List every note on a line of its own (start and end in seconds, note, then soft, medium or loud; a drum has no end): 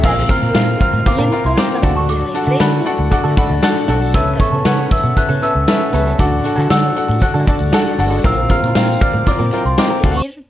0.03 0.23 A#1 loud
0.03 0.77 A#2 medium
0.03 0.19 C4 medium
0.03 0.21 C4 medium
0.03 0.19 F4 loud
0.03 0.22 F4 medium
0.03 0.22 A#4 medium
0.03 0.20 A#4 medium
0.03 0.22 F5 loud
0.03 0.31 E6 loud
0.03 kick loud
0.03 crash loud
0.29 0.47 C4 medium
0.29 0.41 C4 medium
0.29 0.47 F4 medium
0.29 0.42 F4 medium
0.29 0.47 A#4 medium
0.29 0.41 A#4 medium
0.29 0.47 F5 medium
0.29 0.80 F6 loud
0.29 kick medium
0.29 closed hi-hat medium
0.42 0.52 A#2 medium
0.42 0.54 C4 medium
0.42 0.54 F4 medium
0.42 0.54 A#4 medium
0.55 0.74 A#2 loud
0.55 0.72 C4 medium
0.55 0.73 F4 medium
0.55 0.73 A#4 medium
0.55 0.73 F5 loud
0.55 snare loud
0.55 closed hi-hat medium
0.55 tambourine medium
0.68 muted clean electric guitar stroke medium
0.80 0.98 C4 medium
0.80 0.98 F4 medium
0.80 0.98 A#4 medium
0.80 0.99 F5 medium
0.80 1.08 F6 loud
0.80 kick loud
0.80 closed hi-hat medium
0.93 1.03 A2 medium
0.93 muted clean electric guitar stroke soft
1.06 1.24 C4 medium
1.06 1.24 F4 medium
1.06 1.24 A#4 medium
1.06 1.24 F5 medium
1.06 1.46 D6 loud
1.06 muted clean electric guitar stroke soft
1.06 kick medium
1.06 closed hi-hat medium
1.19 1.29 A#2 medium
1.19 1.30 C4 medium
1.19 1.31 F4 medium
1.19 1.32 A#4 medium
1.31 1.44 C4 medium
1.31 1.49 C4 medium
1.31 1.44 F4 medium
1.31 1.50 F4 medium
1.31 1.50 A#4 medium
1.31 1.43 A#4 medium
1.31 1.50 F5 medium
1.31 closed hi-hat medium
1.45 1.54 C2 medium
1.45 1.59 C6 medium
1.45 muted clean electric guitar stroke soft
1.57 1.75 C4 loud
1.57 1.75 F4 medium
1.57 1.75 A#4 medium
1.57 1.76 G5 loud
1.57 1.98 D6 medium
1.57 muted clean electric guitar stroke soft
1.57 snare loud
1.57 closed hi-hat loud
1.57 tambourine medium
1.70 muted clean electric guitar stroke medium
1.82 2.22 D2 loud
1.82 2.57 D3 medium
1.82 1.96 D4 medium
1.82 2.24 D4 medium
1.82 1.95 F#4 medium
1.82 2.25 F#4 medium
1.82 2.25 A4 medium
1.82 1.94 A4 medium
1.82 2.25 F#5 medium
1.82 kick medium
1.82 closed hi-hat medium
1.96 2.07 D4 medium
1.96 2.08 F#4 medium
1.96 2.08 A4 medium
1.96 2.08 C#6 medium
2.08 2.24 D4 medium
2.08 2.24 F#4 medium
2.08 2.25 A4 medium
2.08 2.57 D6 medium
2.08 closed hi-hat medium
2.34 2.46 D4 medium
2.34 2.52 D4 medium
2.34 2.52 F#4 medium
2.34 2.46 F#4 medium
2.34 2.52 A4 medium
2.34 2.46 A4 medium
2.34 2.53 F#5 medium
2.34 closed hi-hat medium
2.47 2.57 D3 medium
2.47 2.58 D4 medium
2.47 2.59 F#4 medium
2.47 2.59 A4 medium
2.60 2.80 D3 medium
2.60 2.78 D4 medium
2.60 2.78 F#4 medium
2.60 2.78 A4 medium
2.60 2.78 F#5 loud
2.60 2.87 B5 medium
2.60 muted clean electric guitar stroke soft
2.60 snare loud
2.60 closed hi-hat medium
2.60 tambourine medium
2.73 muted clean electric guitar stroke medium
2.86 3.03 D4 medium
2.86 3.03 F#4 medium
2.86 3.04 A4 medium
2.86 3.04 F#5 loud
2.86 3.10 C#6 loud
2.86 closed hi-hat medium
2.98 3.08 D2 medium
2.98 muted clean electric guitar stroke soft
3.11 3.29 D4 loud
3.11 3.29 F#4 medium
3.11 3.29 A4 medium
3.11 3.29 F#5 loud
3.11 3.23 D6 loud
3.11 muted clean electric guitar stroke soft
3.11 kick medium
3.11 closed hi-hat loud
3.24 3.34 D3 medium
3.24 3.36 D4 medium
3.24 3.37 F#4 medium
3.24 3.37 A4 medium
3.37 3.49 D4 medium
3.37 3.55 D4 loud
3.37 3.55 F#4 medium
3.37 3.49 F#4 medium
3.37 3.55 A4 medium
3.37 3.48 A4 medium
3.37 3.55 F#5 loud
3.37 3.61 B5 medium
3.37 kick medium
3.37 closed hi-hat medium
3.50 3.60 D2 medium
3.50 muted clean electric guitar stroke soft
3.62 3.80 D4 loud
3.62 3.80 F#4 loud
3.62 3.81 A4 loud
3.62 3.81 F#5 loud
3.62 3.99 A5 medium
3.62 muted clean electric guitar stroke soft
3.62 snare loud
3.62 closed hi-hat medium
3.62 tambourine medium
3.75 muted clean electric guitar stroke soft
3.88 4.14 B1 medium
3.88 4.01 D4 medium
3.88 4.06 D4 medium
3.88 4.06 F#4 medium
3.88 4.00 F#4 loud
3.88 4.06 A4 medium
3.88 4.00 A4 medium
3.88 4.06 F#5 loud
3.88 closed hi-hat medium
4.01 4.13 D4 medium
4.01 4.13 F#4 medium
4.01 4.13 A4 medium
4.14 4.33 C#2 loud
4.14 4.87 C#3 medium
4.14 4.29 B3 medium
4.14 4.32 C#4 medium
4.14 4.29 C#4 medium
4.14 4.32 A4 medium
4.14 4.30 A4 medium
4.14 4.32 B4 medium
4.14 4.32 E5 loud
4.14 4.26 E6 medium
4.14 kick loud
4.14 closed hi-hat medium
4.39 4.51 B3 medium
4.39 4.57 C#4 medium
4.39 4.51 C#4 medium
4.39 4.57 A4 medium
4.39 4.51 A4 medium
4.39 4.58 B4 medium
4.39 4.58 E5 medium
4.39 4.93 C#6 medium
4.39 kick medium
4.39 closed hi-hat medium
4.52 4.62 C#3 medium
4.52 4.64 B3 medium
4.52 4.65 C#4 medium
4.52 4.64 A4 medium
4.65 4.85 C#3 loud
4.65 4.83 C#4 medium
4.65 4.83 A4 medium
4.65 4.83 B4 medium
4.65 4.83 F#5 loud
4.65 snare loud
4.65 closed hi-hat medium
4.65 tambourine medium
4.78 muted clean electric guitar stroke medium
4.91 5.08 C#4 medium
4.91 5.09 A4 medium
4.91 5.09 B4 medium
4.91 5.09 E5 medium
4.91 5.18 E6 loud
4.91 kick loud
4.91 closed hi-hat medium
5.04 5.13 B2 medium
5.04 muted clean electric guitar stroke medium
5.16 5.34 C#4 medium
5.16 5.34 A4 medium
5.16 5.35 B4 medium
5.16 5.35 E5 medium
5.16 5.43 F#6 loud
5.16 muted clean electric guitar stroke soft
5.16 kick medium
5.16 closed hi-hat medium
5.29 5.39 C#3 loud
5.29 5.41 B3 medium
5.29 5.41 C#4 medium
5.29 5.42 A4 medium
5.42 5.54 B3 medium
5.42 5.60 C#4 medium
5.42 5.54 C#4 medium
5.42 5.60 A4 medium
5.42 5.54 A4 medium
5.42 5.60 B4 medium
5.42 5.60 E5 medium
5.42 6.22 E6 medium
5.42 closed hi-hat medium
5.55 5.65 C#2 medium
5.55 muted clean electric guitar stroke soft
5.67 5.85 C#4 medium
5.67 5.85 A4 medium
5.67 5.86 B4 medium
5.67 5.86 E5 loud
5.67 muted clean electric guitar stroke soft
5.67 snare loud
5.67 closed hi-hat loud
5.67 tambourine medium
5.80 muted clean electric guitar stroke soft
5.93 6.13 C#2 loud
5.93 6.06 B3 medium
5.93 6.11 C#4 medium
5.93 6.05 C#4 medium
5.93 6.11 A4 medium
5.93 6.04 A4 medium
5.93 6.11 B4 medium
5.93 6.12 E5 medium
5.93 closed hi-hat medium
6.06 6.18 B3 medium
6.06 6.18 C#4 medium
6.06 6.18 A4 medium
6.18 6.39 D2 loud
6.18 6.92 D3 medium
6.18 6.34 D4 medium
6.18 6.37 D4 medium
6.18 6.34 F#4 medium
6.18 6.37 F#4 medium
6.18 6.37 A4 medium
6.18 6.35 A4 medium
6.18 6.37 F#5 loud
6.18 6.72 D6 medium
6.18 kick loud
6.18 closed hi-hat medium
6.44 6.56 D4 medium
6.44 6.62 D4 medium
6.44 6.57 F#4 medium
6.44 6.63 F#4 medium
6.44 6.56 A4 medium
6.44 6.63 A4 medium
6.44 6.63 F#5 medium
6.44 closed hi-hat medium
6.57 6.67 D3 medium
6.57 6.69 D4 medium
6.57 6.70 F#4 medium
6.57 6.69 A4 medium
6.70 6.90 D3 loud
6.70 6.88 D4 loud
6.70 6.88 F#4 medium
6.70 6.88 A4 medium
6.70 6.89 F#5 loud
6.70 7.23 E6 medium
6.70 muted clean electric guitar stroke soft
6.70 snare loud
6.70 closed hi-hat medium
6.70 tambourine medium
6.83 muted clean electric guitar stroke medium
6.96 7.14 D4 medium
6.96 7.14 F#4 medium
6.96 7.14 A4 medium
6.96 7.14 F#5 medium
6.96 closed hi-hat medium
7.08 7.19 A2 medium
7.08 muted clean electric guitar stroke soft
7.21 7.39 D4 medium
7.21 7.40 F#4 medium
7.21 7.40 A4 medium
7.21 7.40 F#5 medium
7.21 7.95 F#6 medium
7.21 muted clean electric guitar stroke soft
7.21 kick medium
7.21 closed hi-hat medium
7.34 7.44 D3 medium
7.34 7.46 D4 medium
7.34 7.47 F#4 medium
7.34 7.47 A4 medium
7.47 7.59 D4 medium
7.47 7.65 D4 medium
7.47 7.59 F#4 medium
7.47 7.65 F#4 medium
7.47 7.59 A4 medium
7.47 7.65 A4 medium
7.47 7.66 D5 medium
7.47 kick medium
7.47 closed hi-hat medium
7.60 7.70 D2 medium
7.72 7.88 D4 medium
7.72 7.91 D4 medium
7.72 7.85 F#4 medium
7.72 7.91 F#4 medium
7.72 7.84 A4 loud
7.72 7.91 A4 medium
7.72 7.91 F#5 loud
7.72 snare loud
7.72 closed hi-hat loud
7.72 tambourine medium
7.85 muted clean electric guitar stroke soft
7.98 8.18 G1 medium
7.98 8.16 D4 medium
7.98 8.16 F#4 medium
7.98 8.17 A4 medium
7.98 8.17 F#5 loud
7.98 muted clean electric guitar stroke soft
7.98 open hi-hat medium
8.11 8.23 D4 medium
8.11 8.24 F#4 medium
8.11 8.23 A4 medium
8.24 8.44 A#1 loud
8.24 8.98 A#2 medium
8.24 8.39 C4 medium
8.24 8.42 C4 medium
8.24 8.40 F4 medium
8.24 8.42 F4 medium
8.24 8.42 A#4 medium
8.24 8.40 A#4 medium
8.24 8.42 F5 loud
8.24 8.52 E6 loud
8.24 kick loud
8.24 closed hi-hat medium
8.49 8.61 C4 medium
8.49 8.68 C4 medium
8.49 8.62 F4 medium
8.49 8.68 F4 medium
8.49 8.61 A#4 medium
8.49 8.68 A#4 medium
8.49 8.68 F5 medium
8.49 9.01 F6 loud
8.49 kick medium
8.49 closed hi-hat medium
8.62 8.72 A#2 medium
8.62 8.74 C4 medium
8.62 8.74 F4 medium
8.62 8.74 A#4 medium
8.75 8.95 A#2 loud
8.75 8.93 C4 medium
8.75 8.93 F4 medium
8.75 8.94 A#4 medium
8.75 8.94 F5 loud
8.75 snare loud
8.75 closed hi-hat medium
8.75 tambourine medium
8.88 muted clean electric guitar stroke soft
9.01 9.19 C4 medium
9.01 9.19 F4 medium
9.01 9.19 A#4 medium
9.01 9.20 D5 medium
9.01 9.28 F6 loud
9.01 kick loud
9.01 closed hi-hat medium
9.13 9.24 A2 medium
9.13 muted clean electric guitar stroke soft
9.26 9.45 C4 medium
9.26 9.45 F4 medium
9.26 9.45 A#4 medium
9.26 9.45 D5 medium
9.26 9.63 D6 medium
9.26 muted clean electric guitar stroke soft
9.26 muted fingered electric bass stroke soft
9.26 kick medium
9.26 closed hi-hat loud
9.39 9.49 A#2 medium
9.39 9.51 C4 medium
9.39 9.52 F4 medium
9.39 9.52 A#4 medium
9.52 9.64 C4 medium
9.52 9.70 C4 medium
9.52 9.64 F4 medium
9.52 9.70 F4 medium
9.52 9.63 A#4 medium
9.52 9.71 A#4 medium
9.52 9.71 G5 medium
9.52 closed hi-hat medium
9.65 9.75 C2 medium
9.65 9.79 C6 medium
9.65 muted clean electric guitar stroke medium
9.77 9.95 C4 loud
9.77 9.96 F4 medium
9.77 9.96 A#4 medium
9.77 9.96 G5 loud
9.77 10.18 D6 medium
9.77 muted clean electric guitar stroke soft
9.77 snare loud
9.77 closed hi-hat loud
9.77 tambourine medium
9.90 10.03 C4 medium
9.90 10.04 F4 medium
9.90 10.04 A#4 medium
10.04 10.23 D2 loud
10.04 10.23 D3 medium
10.04 10.23 D4 medium
10.04 10.23 F#4 medium
10.04 10.23 A4 medium
10.04 10.11 F5 medium
10.04 kick loud
10.04 closed hi-hat medium
10.11 10.23 F#5 medium
10.16 10.23 C#6 medium
10.16 muted clean electric guitar stroke medium